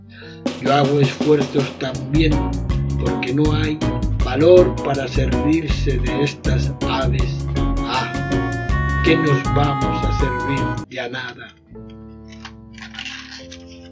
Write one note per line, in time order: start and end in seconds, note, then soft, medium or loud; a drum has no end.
0.46 snare medium
0.66 snare medium
0.83 snare medium
1.03 snare medium
1.21 snare medium
1.40 snare medium
1.58 snare medium
1.94 closed hi-hat medium
1.94 low conga medium
2.14 2.31 F#1 medium
2.14 2.21 F#2 medium
2.14 2.21 C#3 medium
2.14 closed hi-hat medium
2.31 2.66 A#1 medium
2.31 2.39 F#3 medium
2.31 2.45 A#3 medium
2.31 2.39 A#3 medium
2.31 2.39 C#4 medium
2.31 2.45 C#4 medium
2.31 2.45 F#4 medium
2.31 2.46 A#4 medium
2.31 closed hi-hat medium
2.51 2.58 F#2 medium
2.51 2.58 C#3 medium
2.51 closed hi-hat medium
2.70 3.04 C#2 medium
2.70 kick loud
2.70 cross-stick loud
2.70 closed hi-hat medium
2.89 2.96 F#2 medium
2.89 2.96 C#3 medium
2.89 closed hi-hat medium
3.06 3.14 F#3 medium
3.06 3.20 A#3 medium
3.06 3.14 A#3 medium
3.06 3.20 C#4 medium
3.06 3.15 C#4 medium
3.06 3.20 F#4 medium
3.06 3.20 A#4 medium
3.06 closed hi-hat medium
3.06 low conga medium
3.27 3.34 F#2 medium
3.27 3.34 C#3 medium
3.27 closed hi-hat medium
3.45 3.63 G#1 loud
3.45 closed hi-hat medium
3.45 low conga medium
3.64 3.71 G#2 medium
3.64 3.71 D#3 medium
3.64 closed hi-hat medium
3.81 4.00 A#1 medium
3.81 3.89 G#3 medium
3.81 3.95 B3 medium
3.81 3.90 B3 medium
3.81 3.95 D#4 medium
3.81 3.90 D#4 medium
3.81 3.95 G#4 medium
3.81 3.96 B4 medium
3.81 cross-stick medium
3.81 closed hi-hat medium
3.81 low conga medium
4.02 4.18 G#1 medium
4.02 4.09 G#2 medium
4.02 4.09 D#3 medium
4.02 closed hi-hat soft
4.20 4.54 G#1 medium
4.20 kick loud
4.20 cross-stick loud
4.20 closed hi-hat medium
4.39 4.46 G#2 medium
4.39 4.46 D#3 medium
4.39 closed hi-hat soft
4.56 4.75 A#1 medium
4.56 4.64 G#3 medium
4.56 4.70 B3 medium
4.56 4.65 B3 medium
4.56 4.65 D#4 medium
4.56 4.70 D#4 medium
4.56 4.71 G#4 medium
4.56 4.71 B4 medium
4.56 closed hi-hat medium
4.56 low conga medium
4.77 4.87 B3 medium
4.77 4.87 D#4 medium
4.77 4.87 G#4 medium
4.77 4.86 B4 medium
4.77 closed hi-hat medium
4.94 closed hi-hat medium
4.94 low conga medium
5.14 5.31 B1 medium
5.14 5.21 B2 medium
5.14 closed hi-hat soft
5.32 5.66 D#2 medium
5.32 5.40 F#3 medium
5.32 5.45 B3 medium
5.32 5.40 B3 medium
5.32 5.40 D#4 medium
5.32 5.46 D#4 medium
5.32 5.46 F#4 medium
5.32 5.46 B4 loud
5.32 closed hi-hat medium
5.53 closed hi-hat medium
5.70 6.04 F#1 medium
5.70 kick loud
5.70 cross-stick loud
5.70 closed hi-hat medium
5.90 5.96 B2 medium
5.90 closed hi-hat soft
6.06 6.15 F#3 medium
6.06 6.20 B3 medium
6.06 6.15 B3 medium
6.06 6.21 D#4 medium
6.06 6.15 D#4 medium
6.06 6.21 F#4 medium
6.06 6.21 B4 medium
6.06 closed hi-hat medium
6.06 low conga medium
6.27 closed hi-hat medium
6.44 6.63 C#2 loud
6.44 closed hi-hat medium
6.44 low conga medium
6.63 6.72 C#3 medium
6.63 closed hi-hat medium
6.81 7.00 D#2 medium
6.81 6.89 G#3 medium
6.81 6.89 C#4 medium
6.81 6.95 C#4 medium
6.81 6.90 F4 medium
6.81 6.95 F4 medium
6.81 6.96 G#4 medium
6.81 6.96 C#5 medium
6.81 closed hi-hat medium
6.81 low conga medium
7.01 7.18 C#2 medium
7.01 7.09 C#3 medium
7.01 closed hi-hat soft
7.19 7.53 C#2 medium
7.19 kick loud
7.19 cross-stick loud
7.19 closed hi-hat medium
7.39 7.46 C#3 medium
7.39 closed hi-hat soft
7.55 7.76 F1 medium
7.55 7.64 G#3 medium
7.55 7.64 C#4 medium
7.55 7.70 C#4 medium
7.55 7.64 F4 medium
7.55 7.70 F4 medium
7.55 7.71 G#4 medium
7.55 7.71 C#5 medium
7.55 closed hi-hat medium
7.55 low conga medium
7.75 7.83 C#3 medium
7.75 7.87 C#4 soft
7.75 7.87 F4 medium
7.75 7.86 G#4 medium
7.75 7.86 C#5 medium
7.75 closed hi-hat soft
7.93 8.73 F4 loud
7.93 closed hi-hat medium
7.93 low conga medium
8.13 8.31 F#1 medium
8.13 8.21 F#2 medium
8.13 8.21 C#3 medium
8.13 cross-stick medium
8.13 closed hi-hat medium
8.30 8.66 A#1 medium
8.30 8.39 F#3 medium
8.30 8.39 A#3 medium
8.30 8.39 C#4 medium
8.30 8.45 C#4 medium
8.30 8.45 F#4 medium
8.30 8.46 A#4 medium
8.30 8.46 C#5 medium
8.30 closed hi-hat medium
8.51 8.58 F#2 medium
8.51 8.58 C#3 medium
8.51 closed hi-hat medium
8.69 9.03 C#2 medium
8.69 9.41 F#4 medium
8.69 kick loud
8.69 cross-stick loud
8.69 closed hi-hat medium
8.88 8.96 F#2 medium
8.88 8.95 C#3 medium
8.88 closed hi-hat soft
9.06 9.14 F#3 medium
9.06 9.14 A#3 medium
9.06 9.14 C#4 medium
9.06 9.20 C#4 medium
9.06 9.21 F#4 medium
9.06 9.21 A#4 medium
9.06 9.21 C#5 medium
9.06 closed hi-hat medium
9.06 low conga medium
9.26 9.33 F#2 medium
9.26 9.33 C#3 medium
9.26 9.37 C#4 medium
9.26 9.37 F#4 medium
9.26 9.37 A#4 medium
9.26 9.36 C#5 medium
9.26 closed hi-hat medium
9.45 9.63 G#1 medium
9.45 10.22 G#4 loud
9.45 closed hi-hat medium
9.45 low conga medium
9.64 9.71 G#2 medium
9.64 9.71 D#3 medium
9.64 closed hi-hat soft
9.81 10.00 A#1 medium
9.81 9.89 G#3 medium
9.81 9.90 B3 medium
9.81 9.95 B3 medium
9.81 9.90 D#4 medium
9.81 9.96 D#4 medium
9.81 9.96 G#4 medium
9.81 9.96 B4 medium
9.81 closed hi-hat medium
9.81 high conga medium
9.81 low conga medium
10.02 10.18 G#1 medium
10.02 10.09 G#2 medium
10.02 10.09 D#3 soft
10.02 closed hi-hat soft
10.19 10.53 G#1 medium
10.19 10.73 B4 loud
10.19 kick loud
10.19 cross-stick loud
10.19 closed hi-hat medium
10.19 high conga soft
10.38 10.46 G#2 medium
10.38 10.46 D#3 medium
10.38 closed hi-hat soft
10.56 10.75 A#1 medium
10.56 10.64 G#3 medium
10.56 10.65 B3 medium
10.56 10.70 B3 medium
10.56 10.64 D#4 medium
10.56 10.71 D#4 medium
10.56 10.71 G#4 medium
10.56 10.71 B4 medium
10.56 closed hi-hat medium
10.56 low conga medium
10.76 10.83 G#2 medium
10.76 10.83 D#3 medium
10.76 closed hi-hat soft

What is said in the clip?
Yo hago esfuerzos también porque no hay valor para servirse de estas aves. Ah, ¿qué nos vamos a servir? Ya nada.